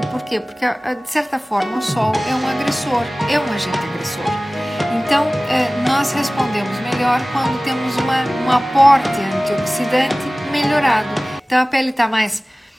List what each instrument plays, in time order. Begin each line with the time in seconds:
Already playing: grand piano G#3 C#4 F#4 F#5
0.03 kick, snare
1.60 grand piano F#4 F#5, snare
1.75 high tom
1.88 mid tom
2.02 floor tom
2.14 picked electric bass F#1, string section C#3 G#3 A#3 F#4, overdriven electric guitar F#3 A#3 C#4 F#4 G#4, grand piano G#4 G#5, kick, crash, ride
2.41 grand piano G#3 A#3 F#4, overdriven electric guitar C#4 F#4 G#4, ride
2.67 picked electric bass F#1, overdriven electric guitar F#3 A#3 C#4 F#4 G#4, kick, snare, clap, ride
2.94 overdriven electric guitar C#4 F#4 G#4, floor tom, ride
3.19 picked electric bass F#1, overdriven electric guitar A#3 C#4 F#4 G#4, grand piano A#4 A#5, kick, ride
3.46 overdriven electric guitar C#4 F#4 G#4, ride
3.73 picked electric bass A#1, overdriven electric guitar F#3 A#3 C#4 F#4 G#4, grand piano A#4 A#5, kick, snare, clap, ride
3.99 picked electric bass F#1, overdriven electric guitar C#4 F#4 G#4, floor tom, ride
4.25 picked electric bass G#1, overdriven electric guitar G#2 D#3 G#3 B3 D#4 G#4, string section D#3 B3 G#4, grand piano G#4 G#5, kick, ride
4.53 grand piano G#3 B3 D#4, overdriven electric guitar G#3 B3 D#4 G#4, ride
4.79 picked electric bass G#1, overdriven electric guitar G#2 D#3 G#3 B3 D#4 G#4, grand piano F4 F5, kick, snare, clap, ride
5.05 overdriven electric guitar G#3 B3 D#4 G#4, grand piano D#4 D#5, floor tom, ride
5.32 picked electric bass G#1, overdriven electric guitar G#3 B3 D#4 G#4, grand piano G#3 B3 D#4, kick, ride
5.59 overdriven electric guitar G#3 B3 D#4 G#4, ride
5.85 picked electric bass B1, overdriven electric guitar G#2 D#3 G#3 B3 D#4 G#4, grand piano F#4 F#5, kick, snare, clap, ride
6.12 picked electric bass B1, overdriven electric guitar F#3 B3 D#4 G#4, grand piano G#3 C#4 D#4, string section F#4, floor tom, ride
6.38 overdriven electric guitar B2 D#3 F#3 B3 D#4 G#4, grand piano G#4 G#5, kick, ride
6.65 overdriven electric guitar F#3 B3 D#4 G#4, ride
6.92 picked electric bass B1, overdriven electric guitar B2 D#3 F#3 B3 D#4 G#4, kick, snare, clap, ride
7.18 overdriven electric guitar F#3 B3 D#4 G#4, floor tom, ride
7.44 picked electric bass B1, overdriven electric guitar F#3 B3 D#4, grand piano A#4 A#5, kick, ride
7.48 overdriven electric guitar G#4
7.71 overdriven electric guitar F#3 B3 D#4 G#4, ride
7.97 picked electric bass B1, overdriven electric guitar B2 D#3 F#3 B3 D#4 G#4, grand piano A#4 A#5, kick, snare, clap, ride
8.24 picked electric bass D#2, grand piano F#3 D#4 F4, string section F#3 A#3 D#4, overdriven electric guitar D#4 F4 A#4, floor tom, ride
8.50 picked electric bass D#2, overdriven electric guitar D#3 F#3 D#4 F4 A#4, grand piano F#4 F#5, kick, ride
8.78 overdriven electric guitar D#4 F4 A#4, floor tom, ride
9.03 picked electric bass D#2, overdriven electric guitar D#3 F#3 D#4 F4 A#4, grand piano F4 F5, kick, snare, clap, ride
9.30 grand piano D#4 D#5, overdriven electric guitar F4 A#4, floor tom, ride
9.34 overdriven electric guitar D#4
9.45 snare
9.57 picked electric bass D#2, overdriven electric guitar F#3 D#4 F4 A#4, kick, ride
9.84 overdriven electric guitar D#4 F4 A#4, ride
10.09 picked electric bass F#2, overdriven electric guitar D#3 F#3 D#4 F4 A#4, grand piano F#4 F#5, kick, snare, clap, ride
10.36 picked electric bass F1, overdriven electric guitar D#4 F4 A#4, floor tom, ride
10.62 picked electric bass F#1, string section C#3 G#3 F#4, overdriven electric guitar F#3 G#3 C#4 F#4 A#4, grand piano G#3 A#3 F#4 G#4 G#5, kick, ride
10.90 overdriven electric guitar C#4 F#4 A#4, ride
11.17 picked electric bass F#1, overdriven electric guitar F#3 G#3 C#4 F#4 A#4, kick, snare, clap, ride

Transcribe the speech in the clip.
Por quê? Porque, de certa forma, o sol é um agressor, é um agente agressor. Então, é, nós respondemos melhor quando temos uma, um aporte antioxidante melhorado. Então, a pele está mais